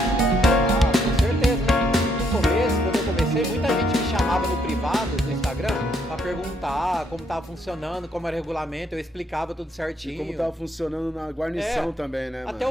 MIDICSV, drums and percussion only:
0, 0, Header, 1, 2, 480
1, 0, Start_track
1, 0, Key_signature, -6, "minor"
1, 0, Tempo, 500000
1, 421, Time_signature, 4, 2, 24, 8
1, 12159, End_track
2, 0, Start_track
2, 0, Title_t, "Drums"
2, 185, Note_on_c, 9, 42, 70
2, 281, Note_off_c, 9, 42, 0
2, 422, Note_on_c, 9, 36, 114
2, 422, Note_on_c, 9, 42, 94
2, 518, Note_off_c, 9, 36, 0
2, 518, Note_off_c, 9, 42, 0
2, 663, Note_on_c, 9, 42, 73
2, 759, Note_off_c, 9, 42, 0
2, 783, Note_on_c, 9, 36, 85
2, 879, Note_off_c, 9, 36, 0
2, 901, Note_on_c, 9, 42, 84
2, 903, Note_on_c, 9, 54, 77
2, 905, Note_on_c, 9, 38, 114
2, 905, Note_on_c, 9, 39, 74
2, 997, Note_off_c, 9, 42, 0
2, 999, Note_off_c, 9, 54, 0
2, 1001, Note_off_c, 9, 38, 0
2, 1001, Note_off_c, 9, 39, 0
2, 1141, Note_on_c, 9, 36, 100
2, 1141, Note_on_c, 9, 42, 67
2, 1237, Note_off_c, 9, 36, 0
2, 1237, Note_off_c, 9, 42, 0
2, 1383, Note_on_c, 9, 36, 99
2, 1384, Note_on_c, 9, 42, 105
2, 1479, Note_off_c, 9, 36, 0
2, 1480, Note_off_c, 9, 42, 0
2, 1622, Note_on_c, 9, 36, 100
2, 1622, Note_on_c, 9, 42, 73
2, 1718, Note_off_c, 9, 36, 0
2, 1718, Note_off_c, 9, 42, 0
2, 1862, Note_on_c, 9, 42, 105
2, 1862, Note_on_c, 9, 54, 66
2, 1863, Note_on_c, 9, 39, 90
2, 1864, Note_on_c, 9, 38, 127
2, 1958, Note_off_c, 9, 42, 0
2, 1958, Note_off_c, 9, 54, 0
2, 1959, Note_off_c, 9, 39, 0
2, 1960, Note_off_c, 9, 38, 0
2, 2106, Note_on_c, 9, 46, 64
2, 2202, Note_off_c, 9, 46, 0
2, 2343, Note_on_c, 9, 36, 116
2, 2345, Note_on_c, 9, 42, 91
2, 2439, Note_off_c, 9, 36, 0
2, 2441, Note_off_c, 9, 42, 0
2, 2585, Note_on_c, 9, 42, 68
2, 2681, Note_off_c, 9, 42, 0
2, 2822, Note_on_c, 9, 39, 74
2, 2823, Note_on_c, 9, 42, 82
2, 2825, Note_on_c, 9, 54, 73
2, 2827, Note_on_c, 9, 38, 120
2, 2918, Note_off_c, 9, 39, 0
2, 2919, Note_off_c, 9, 42, 0
2, 2921, Note_off_c, 9, 54, 0
2, 2923, Note_off_c, 9, 38, 0
2, 3062, Note_on_c, 9, 36, 99
2, 3062, Note_on_c, 9, 42, 65
2, 3158, Note_off_c, 9, 36, 0
2, 3158, Note_off_c, 9, 42, 0
2, 3306, Note_on_c, 9, 42, 104
2, 3402, Note_off_c, 9, 42, 0
2, 3543, Note_on_c, 9, 42, 71
2, 3639, Note_off_c, 9, 42, 0
2, 3784, Note_on_c, 9, 42, 106
2, 3784, Note_on_c, 9, 54, 61
2, 3785, Note_on_c, 9, 39, 87
2, 3786, Note_on_c, 9, 38, 120
2, 3880, Note_off_c, 9, 42, 0
2, 3880, Note_off_c, 9, 54, 0
2, 3881, Note_off_c, 9, 39, 0
2, 3882, Note_off_c, 9, 38, 0
2, 4023, Note_on_c, 9, 36, 109
2, 4028, Note_on_c, 9, 42, 67
2, 4119, Note_off_c, 9, 36, 0
2, 4124, Note_off_c, 9, 42, 0
2, 4264, Note_on_c, 9, 42, 93
2, 4360, Note_off_c, 9, 42, 0
2, 4504, Note_on_c, 9, 42, 70
2, 4600, Note_off_c, 9, 42, 0
2, 4740, Note_on_c, 9, 42, 78
2, 4742, Note_on_c, 9, 54, 77
2, 4744, Note_on_c, 9, 38, 112
2, 4746, Note_on_c, 9, 39, 73
2, 4836, Note_off_c, 9, 42, 0
2, 4838, Note_off_c, 9, 54, 0
2, 4840, Note_off_c, 9, 38, 0
2, 4842, Note_off_c, 9, 39, 0
2, 4979, Note_on_c, 9, 42, 67
2, 4980, Note_on_c, 9, 36, 98
2, 5075, Note_off_c, 9, 42, 0
2, 5076, Note_off_c, 9, 36, 0
2, 5221, Note_on_c, 9, 42, 106
2, 5222, Note_on_c, 9, 36, 106
2, 5317, Note_off_c, 9, 42, 0
2, 5318, Note_off_c, 9, 36, 0
2, 5457, Note_on_c, 9, 42, 70
2, 5460, Note_on_c, 9, 36, 101
2, 5553, Note_off_c, 9, 42, 0
2, 5556, Note_off_c, 9, 36, 0
2, 5698, Note_on_c, 9, 42, 102
2, 5699, Note_on_c, 9, 54, 65
2, 5701, Note_on_c, 9, 38, 122
2, 5705, Note_on_c, 9, 39, 88
2, 5794, Note_off_c, 9, 42, 0
2, 5795, Note_off_c, 9, 54, 0
2, 5797, Note_off_c, 9, 38, 0
2, 5801, Note_off_c, 9, 39, 0
2, 5941, Note_on_c, 9, 36, 104
2, 5942, Note_on_c, 9, 42, 66
2, 6037, Note_off_c, 9, 36, 0
2, 6038, Note_off_c, 9, 42, 0
2, 6179, Note_on_c, 9, 42, 99
2, 6275, Note_off_c, 9, 42, 0
2, 6419, Note_on_c, 9, 42, 71
2, 6515, Note_off_c, 9, 42, 0
2, 6657, Note_on_c, 9, 42, 78
2, 6659, Note_on_c, 9, 54, 73
2, 6661, Note_on_c, 9, 38, 115
2, 6666, Note_on_c, 9, 39, 72
2, 6753, Note_off_c, 9, 42, 0
2, 6755, Note_off_c, 9, 54, 0
2, 6757, Note_off_c, 9, 38, 0
2, 6762, Note_off_c, 9, 39, 0
2, 6899, Note_on_c, 9, 42, 66
2, 6900, Note_on_c, 9, 36, 99
2, 6995, Note_off_c, 9, 42, 0
2, 6996, Note_off_c, 9, 36, 0
2, 7140, Note_on_c, 9, 42, 100
2, 7236, Note_off_c, 9, 42, 0
2, 7379, Note_on_c, 9, 42, 73
2, 7475, Note_off_c, 9, 42, 0
2, 7621, Note_on_c, 9, 42, 99
2, 7621, Note_on_c, 9, 54, 64
2, 7623, Note_on_c, 9, 38, 119
2, 7623, Note_on_c, 9, 39, 86
2, 7717, Note_off_c, 9, 42, 0
2, 7717, Note_off_c, 9, 54, 0
2, 7719, Note_off_c, 9, 38, 0
2, 7719, Note_off_c, 9, 39, 0
2, 7867, Note_on_c, 9, 42, 66
2, 7963, Note_off_c, 9, 42, 0
2, 8102, Note_on_c, 9, 36, 117
2, 8103, Note_on_c, 9, 42, 91
2, 8198, Note_off_c, 9, 36, 0
2, 8199, Note_off_c, 9, 42, 0
2, 8345, Note_on_c, 9, 42, 69
2, 8441, Note_off_c, 9, 42, 0
2, 8463, Note_on_c, 9, 36, 88
2, 8559, Note_off_c, 9, 36, 0
2, 8580, Note_on_c, 9, 42, 77
2, 8582, Note_on_c, 9, 54, 73
2, 8585, Note_on_c, 9, 38, 109
2, 8587, Note_on_c, 9, 39, 72
2, 8676, Note_off_c, 9, 42, 0
2, 8678, Note_off_c, 9, 54, 0
2, 8681, Note_off_c, 9, 38, 0
2, 8683, Note_off_c, 9, 39, 0
2, 8820, Note_on_c, 9, 42, 65
2, 8821, Note_on_c, 9, 36, 96
2, 8916, Note_off_c, 9, 42, 0
2, 8917, Note_off_c, 9, 36, 0
2, 9062, Note_on_c, 9, 42, 107
2, 9063, Note_on_c, 9, 36, 101
2, 9158, Note_off_c, 9, 42, 0
2, 9159, Note_off_c, 9, 36, 0
2, 9302, Note_on_c, 9, 42, 65
2, 9303, Note_on_c, 9, 36, 98
2, 9398, Note_off_c, 9, 42, 0
2, 9399, Note_off_c, 9, 36, 0
2, 9542, Note_on_c, 9, 38, 61
2, 9543, Note_on_c, 9, 39, 85
2, 9638, Note_off_c, 9, 38, 0
2, 9639, Note_off_c, 9, 39, 0
2, 9783, Note_on_c, 9, 38, 97
2, 9879, Note_off_c, 9, 38, 0
2, 9903, Note_on_c, 9, 38, 92
2, 9999, Note_off_c, 9, 38, 0
2, 12159, End_track
0, 0, End_of_file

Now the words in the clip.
na- Ah, com certeza, né? No começo, quando eu comecei, muita gente me chamava no privado do Instagram pra perguntar como tava funcionando, como era o regulamento, eu explicava tudo E certinho. como tava funcionando na guarnição É, também, né, Até mano?